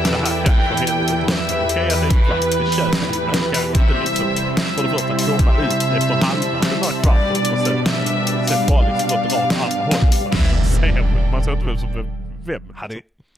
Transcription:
0.00 3.71 E2 medium
0.00 3.71 E3 medium
0.00 4.89 E4 medium
0.00 3.71 G4 medium
0.00 5.04 A4 medium
0.00 3.71 B4 medium
0.00 5.07 D5 medium
0.00 0.38 E5 loud
0.00 5.07 G5 medium
0.05 snare medium
0.05 closed hi-hat medium
0.26 open hi-hat medium
0.46 0.64 E4 medium
0.46 0.64 B4 medium
0.46 0.64 E5 medium
0.46 1.20 G5 loud
0.46 kick loud
0.46 closed hi-hat medium
0.66 0.72 E4 medium
0.66 0.72 B4 medium
0.66 0.72 E5 loud
0.77 closed hi-hat medium
0.87 closed hi-hat medium
1.08 closed hi-hat medium
1.28 1.82 E5 loud
1.28 snare loud
1.28 closed hi-hat medium
1.49 closed hi-hat medium
1.69 closed hi-hat medium
1.90 3.67 B4 loud
1.90 open hi-hat medium
2.10 2.29 E4 medium
2.10 2.29 B4 medium
2.10 2.29 E5 medium
2.10 kick loud
2.10 closed hi-hat medium
2.31 2.36 E4 medium
2.31 2.36 B4 medium
2.31 2.36 E5 medium
2.42 closed hi-hat medium
2.52 closed hi-hat medium
2.72 open hi-hat medium
2.93 snare loud
2.93 closed hi-hat medium
3.13 closed hi-hat soft
3.34 snare medium
3.34 closed hi-hat medium
3.54 3.60 E4 medium
3.54 3.60 B4 medium
3.54 3.60 E5 medium
3.54 open hi-hat medium
3.75 7.00 C3 medium
3.75 10.28 G3 medium
3.75 3.93 C4 medium
3.75 7.04 C4 medium
3.75 7.00 E4 medium
3.75 3.93 G4 medium
3.75 7.00 C5 medium
3.75 3.93 C5 medium
3.75 4.49 E5 loud
3.75 kick loud
3.75 closed hi-hat medium
3.84 10.32 C5 medium
3.84 10.32 B5 medium
3.95 4.01 C4 medium
3.95 4.01 G4 medium
3.95 4.01 C5 loud
4.06 10.32 A5 medium
4.06 closed hi-hat soft
4.16 closed hi-hat medium
4.36 closed hi-hat soft
4.57 5.11 E5 medium
4.57 snare loud
4.57 closed hi-hat medium
4.78 closed hi-hat soft
4.98 closed hi-hat medium
5.19 6.96 E5 loud
5.19 open hi-hat medium
5.39 5.57 C4 medium
5.39 5.57 G4 medium
5.39 5.57 C5 medium
5.39 kick loud
5.39 closed hi-hat medium
5.59 5.65 C4 medium
5.59 5.65 G4 medium
5.59 5.65 C5 medium
5.70 closed hi-hat soft
5.80 closed hi-hat medium
6.01 closed hi-hat soft
6.21 snare loud
6.21 closed hi-hat medium
6.42 closed hi-hat soft
6.62 snare medium
6.62 closed hi-hat medium
6.83 open hi-hat medium
7.03 10.29 B2 medium
7.03 7.22 G3 medium
7.03 10.29 D4 medium
7.03 7.22 D4 medium
7.03 7.22 G4 medium
7.03 10.29 D5 medium
7.03 7.78 D5 loud
7.03 kick loud
7.03 closed hi-hat medium
7.24 7.30 G3 medium
7.24 7.30 D4 medium
7.24 7.30 G4 loud
7.35 closed hi-hat medium
7.45 closed hi-hat medium
7.65 closed hi-hat medium
7.86 8.40 E5 loud
7.86 snare loud
7.86 closed hi-hat medium
8.06 closed hi-hat soft
8.27 closed hi-hat medium
8.47 10.24 F5 loud
8.47 open hi-hat medium
8.68 8.86 G3 medium
8.68 8.86 D4 medium
8.68 8.86 G4 medium
8.68 kick loud
8.68 closed hi-hat medium
8.88 8.94 G3 medium
8.88 8.94 D4 medium
8.88 8.94 G4 loud
8.99 closed hi-hat medium
9.09 closed hi-hat medium
9.30 open hi-hat medium
9.50 snare loud
9.50 closed hi-hat medium
9.71 closed hi-hat medium
9.91 snare medium
9.91 closed hi-hat medium
10.02 kick medium
10.12 10.17 G3 medium
10.12 10.17 D4 medium
10.12 10.17 G4 medium
10.12 open hi-hat loud
10.32 10.51 E3 medium
10.32 10.51 B3 medium
10.32 10.48 E4 medium
10.32 10.51 G4 medium
10.32 11.93 A4 medium
10.32 10.48 B4 medium
10.32 10.51 E5 medium
10.32 10.48 E5 medium
10.32 snare loud
10.32 floor tom loud
10.32 crash medium
10.32 impact medium
10.39 11.93 D5 medium
10.45 11.93 G5 medium

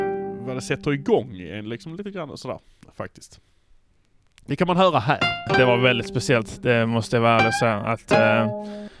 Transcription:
0.00 2.46 G3 medium
0.00 1.87 G4 medium
0.00 0.56 G5 medium
5.21 6.66 F5 medium
5.49 8.18 G3 medium
5.54 7.36 G5 medium
7.39 7.56 G5 loud
7.56 8.13 G#5 loud
8.11 8.88 G#3 medium
8.11 8.88 G#5 medium

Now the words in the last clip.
vad det sätter igång i en liksom lite grann och sådär faktiskt. Det kan man höra här. Det var väldigt speciellt, det måste jag vara ärlig och säga. Att, eh,